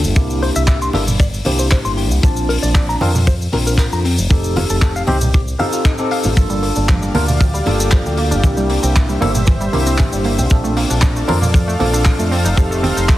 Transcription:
Already playing: A#3 D4 F4 A4
0.04 G1, cabasa
0.15 C2 A#3 D4 E4 G4, kick, cabasa
0.30 cabasa
0.43 C5, open hi-hat
0.56 C2 E5, cabasa
0.68 E5, kick, clap, cabasa
0.82 C6, cabasa
0.93 G1 A#3 D4 E4 G4 A4, open hi-hat, high conga
1.07 low conga, cabasa
1.20 D5, kick, cabasa
1.34 cabasa
1.45 C2 A#3 D4 E4 G4 C5, open hi-hat, high conga
1.59 C5, cabasa
1.71 C5, kick, clap, cabasa
1.85 G1 C6, cabasa
1.97 G4, open hi-hat
2.11 C2, cabasa
2.23 A#1 C4 D4 F4 A5, kick, cabasa
2.36 cabasa
2.49 A#4, open hi-hat
2.63 A#1 D5, cabasa
2.75 D5, kick, clap, cabasa
2.89 A#5, cabasa
3.01 F2 C4 D4 F4 A#4, open hi-hat, high conga
3.15 low conga, cabasa
3.27 C5, kick, cabasa
3.42 cabasa
3.52 A#1 C4 D4 F4 A#4, open hi-hat, high conga
3.67 A#4, cabasa
3.78 A#4, kick, clap, cabasa
3.92 F2 A#5, cabasa
4.05 C4, open hi-hat
4.18 F1, cabasa
4.29 F1 C4 D#4 G4 A4, kick, cabasa
4.44 cabasa
4.56 F4, open hi-hat, high conga
4.69 F1 A4, cabasa
4.82 A4, kick, clap, cabasa
4.96 F5, cabasa
5.07 C2 C4 D#4 G4 C5, open hi-hat, high conga
5.21 low conga, cabasa
5.34 G4, kick, cabasa
5.48 cabasa
5.59 C4 D#4 G4 A4 F5, open hi-hat, high conga
5.73 F4, cabasa
5.85 D#4, kick, clap, cabasa
5.98 C4 D#4 G4 A4, cabasa
6.11 F5, open hi-hat
6.24 A1 F4, high conga, cabasa
6.36 G1 F3 A#3 D4 F4 G4 A4 D5 F5, kick, cabasa
6.50 G3, cabasa
6.63 A#3, open hi-hat
6.75 G1 D4, cabasa
6.88 F3, kick, clap, cabasa
7.02 G3, cabasa
7.14 D2 A#3 D4 F4 A#4, open hi-hat, high conga
7.28 A#3, low conga, cabasa
7.40 F3, kick, cabasa
7.54 G3, cabasa
7.65 G1 A#3 D4 F4 A4, open hi-hat, high conga
7.80 D4, cabasa
7.91 F3, kick, clap, cabasa
8.06 D2 G3, cabasa
8.17 A#3, open hi-hat
8.31 G1 D4, cabasa
8.43 C2 E3 A#3 D4 E4 G4 C5 E5, kick, cabasa
8.57 G3, cabasa
8.70 A#3, open hi-hat
8.83 C2 C4, cabasa
8.96 E3, kick, clap, cabasa
9.09 G3, cabasa
9.21 G1 A#3 D4 E4 A4, open hi-hat, high conga
9.35 A#3, low conga, cabasa
9.47 E3, kick, cabasa
9.60 G3, cabasa
9.72 C2 A#3 D4 E4 G4, open hi-hat, high conga
9.86 C4, cabasa
9.98 E3, kick, clap, cabasa
10.12 G1 G3, cabasa
10.24 A#3, open hi-hat
10.39 C2 C4, cabasa
10.50 A#1 F3 C4 D4 F4 A4 D5 F5, kick, cabasa
10.64 A3, cabasa
10.77 A#3, open hi-hat
10.90 A#1 D4, cabasa
11.02 F3, kick, clap, cabasa
11.16 A3, cabasa
11.27 F2 A#3 C4 D4 F4 A#4, open hi-hat, high conga
11.42 A#3, low conga, cabasa
11.54 F3, kick, cabasa
11.68 A3, cabasa
11.79 A#1 A#3 C4 D4 F4 A4, open hi-hat, high conga
11.93 D4, cabasa
12.05 F3, kick, clap, cabasa
12.19 F2 A3, cabasa
12.31 C4 D#5 C6, open hi-hat
12.45 F1 D#4, cabasa
12.56 F1 F3 C4 D#4 G4 A4, kick, cabasa
12.71 A3, cabasa
12.83 C4, open hi-hat, high conga
12.96 F1 D#4, cabasa
13.09 F3, kick, clap, cabasa

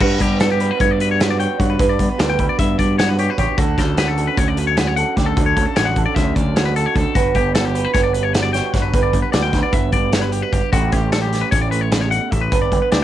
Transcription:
0.00 G2 F#4 B4, kick, crash
0.20 G2 B3 G4, kick, closed hi-hat
0.40 F#4 A4, snare, closed hi-hat
0.52 G4
0.60 B4, closed hi-hat
0.71 B4
0.80 G2 B3 C#5, kick, closed hi-hat
0.91 D5
1.00 G3 B4, closed hi-hat
1.11 C#5
1.20 F#4 B4, snare, closed hi-hat
1.30 D5
1.40 C#5 G5, closed hi-hat
1.59 G2 C#5 F#5, kick, closed hi-hat
1.70 B4
1.79 G2 B4, kick, closed hi-hat
1.89 D5
1.99 G2 B3, kick, closed hi-hat
2.09 B4
2.18 D2 F#4 D5, snare, closed hi-hat
2.30 G5
2.39 D2 B4, kick, closed hi-hat
2.49 D5
2.59 G2 B3 E5, kick, closed hi-hat
2.78 G2 G3 D5, kick, closed hi-hat
2.98 F#4 C#5, snare, closed hi-hat
3.09 B4
3.19 G4 C#5, closed hi-hat
3.30 B4
3.38 A1 G2 G4 C#5, kick, closed hi-hat
3.58 D2 D3 F#4 A4, kick, closed hi-hat
3.78 D2 C#4 A4, kick, snare, closed hi-hat
3.98 F#4 B4, snare, closed hi-hat
4.08 A4
4.18 A4, closed hi-hat
4.28 B4
4.38 D2 C#4 C#5, kick, closed hi-hat
4.48 D5
4.57 F#3 B4, closed hi-hat
4.67 C#5
4.77 F#4 B4, snare, closed hi-hat
4.87 C#5
4.97 A4 F#5, closed hi-hat
5.16 D2 D3 G4 D5, kick, snare, closed hi-hat
5.26 A4
5.36 D2 D3 A4, kick, closed hi-hat
5.46 C#5
5.57 D2 C#4, kick, closed hi-hat
5.66 A4
5.76 A1 F#4 C#5, snare, closed hi-hat
5.85 F#5
5.96 A1 A4, kick, closed hi-hat
6.06 D5
6.15 D2 C#4 E5, kick, snare, closed hi-hat
6.35 D2 F#3 D5, kick, closed hi-hat
6.56 F#4 C#5, snare, closed hi-hat
6.66 B4
6.76 A4, closed hi-hat
6.86 C#5
6.95 D2 D3 A4, kick, closed hi-hat
7.15 G1 G2 F#4 B4, kick, closed hi-hat
7.35 G1 B3 G4, kick, closed hi-hat
7.55 F#4 A4, snare, closed hi-hat
7.65 G4
7.75 B4, closed hi-hat
7.85 B4
7.94 G1 B3 C#5, kick, snare, closed hi-hat
8.03 D5
8.13 G3 B4, closed hi-hat
8.23 C#5
8.33 F#4 B4, snare, closed hi-hat
8.43 D5
8.53 C#5 G5, snare, closed hi-hat
8.73 G1 G2 C#5 F#5, kick, snare, closed hi-hat
8.82 B4
8.94 G1 G2 B4, kick, closed hi-hat
9.03 D5
9.13 G1 B3, kick, closed hi-hat
9.22 B4
9.32 D2 F#4 D5, snare, closed hi-hat
9.42 G5
9.53 D2 B4, kick, snare, closed hi-hat
9.63 D5
9.73 G1 B3 E5, kick, closed hi-hat
9.92 G1 G3 D5, kick, closed hi-hat
10.13 C#5, snare, closed hi-hat
10.21 B4
10.32 G4, closed hi-hat
10.42 B4
10.52 G1 G2 G4, kick, closed hi-hat
10.72 A1 A2 A3 C#4 E4 F#4 G4, kick, closed hi-hat
10.92 A1 C#4 G4, kick, closed hi-hat
11.12 D4 A4, snare, closed hi-hat
11.22 E4 G4
11.33 G4, snare, closed hi-hat
11.41 B4
11.51 A1 C#4 C#5, kick, closed hi-hat
11.62 D5
11.71 A3 B4, closed hi-hat
11.81 C#5
11.91 C#3 B4, snare, closed hi-hat
12.01 C#5
12.11 B2 F#5, closed hi-hat
12.31 A1 A2 E5, kick, closed hi-hat
12.41 B4
12.51 G1 G2 B4, kick, closed hi-hat
12.62 D5
12.72 G1 B3, kick, closed hi-hat
12.82 B4
12.92 D2 E4 D5, snare, closed hi-hat

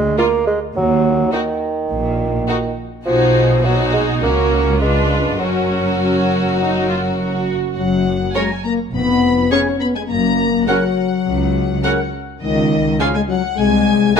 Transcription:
Already playing: G#3
0.18 A#3 F4 A#4
0.47 G#3
0.76 D#2 F#3
1.32 D#3 D#4 F#4 A#4
1.90 A#1 A#2
2.48 D#4 F#4 A#4
3.06 B1 B2 F3 D#4 F#4 G#4
3.64 F#3 D#4 F#4 G#4
3.93 G#3
4.21 C#2 A#3 C#4 F#4 A#4
4.80 G#3 D4 F4 B4
5.39 F#1 F#2 F#3 C#4 F#4 A#4
5.99 C#4
6.59 D#4
6.89 F4
7.19 F#4
7.77 F#1 F#2 F#3 F#5
8.34 C#3 G#3 C#4 F#4 A#4 C#5 G#5 A#5
8.64 A#3 A#5
8.93 F1 F2 B3 B5
9.51 C#3 C#4 G#4 C#5 G#5 C#6
9.80 B3 B5
9.95 G#3 G#5
10.08 F#1 F#2 A#3 A#5
10.67 C#3 F#3 C#4 F#4 A#4 F#5
11.26 C#2
11.84 C#3 C#4 F#4 A#4 F#5
12.42 C#2 D#3 D#5
13.00 C#3 F3 C#4 F4 G#4 F5 G#5
13.15 G#3 G#5
13.28 F#3 F#5
13.56 C2 G#3 G#5
14.16 D#3 A#3 G#4 G#5 A#5

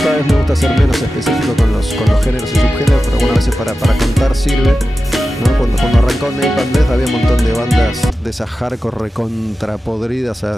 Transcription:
Already playing: D#3 A#3 C#4 F#4
0.29 D#2 C#4 D#4 F#4 A#4 D#5, kick, closed hi-hat, high bongo
0.45 muted clean electric guitar stroke
0.61 A#3 C#4 F#4 F5, closed hi-hat
0.77 D#2 C#4 D#4 F#4 A#4, kick
0.94 cross-stick, snare, closed hi-hat
1.26 A#3 C#4 D#4 F#4 A#4 F#5, closed hi-hat, low bongo
1.42 snare
1.58 G#1 B3 D#4 G#4 B4, kick, closed hi-hat, high bongo
1.90 B3 D#4 G#4, closed hi-hat
2.07 F#1 D#5, kick, high bongo
2.23 closed hi-hat, high bongo
2.39 closed hi-hat
2.55 G#1 B3 D#4 G#4 D#5, closed hi-hat, high bongo
2.87 G#1 B3 D#4 G#4 B4 C#5, kick, closed hi-hat, high bongo
3.03 muted clean electric guitar stroke, closed hi-hat
3.19 B3 D#4 G#4 B4, closed hi-hat
3.35 A#1 B3 D#4 G#4 B4, kick, high bongo
3.52 cross-stick, closed hi-hat
3.68 closed hi-hat, high bongo
3.84 F1 B3 D#4 G#4 B4, kick, closed hi-hat, low bongo
4.01 snare
4.16 F#1 C#3 G#3 C#4 F#4 G#4 C#5, kick, closed hi-hat, high bongo
4.49 G#3 C#4 F#4, closed hi-hat
4.65 C#5, kick, high bongo
4.81 cross-stick, closed hi-hat, high bongo
4.97 closed hi-hat
5.13 G#3 C#4 F#4 D#5, snare, closed hi-hat, high bongo
5.45 F#1 C#4 F#4 G#4 C#5 D#5, kick, closed hi-hat, high bongo
5.61 muted clean electric guitar stroke
5.77 G#3 C#4 F#4 F5, closed hi-hat
5.94 G#1 C#4 F#4 G#4 C#5, kick
6.10 cross-stick, snare, closed hi-hat
6.42 G#3 C#4 F#4 G#4 C#5 F#5, closed hi-hat, low bongo
6.59 snare
6.74 B1 D#3 B3 D#4 F#4 B4, kick, closed hi-hat, high bongo
7.06 B3 D#4 F#4, closed hi-hat
7.23 A#1 D#5, high bongo
7.39 cross-stick, closed hi-hat, high bongo
7.55 closed hi-hat
7.71 B1 B3 D#4 F#4 F#5, closed hi-hat, high bongo
8.03 B1 B3 D#4 F#4 B4 F#5, kick, closed hi-hat, high bongo

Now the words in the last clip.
cada vez me gusta ser menos específico con los, con los géneros y subgéneros, pero algunas veces para, para contar sirve. ¿no? Cuando, cuando arrancó Napalm Death había un montón de bandas de esas hardcore recontrapodridas a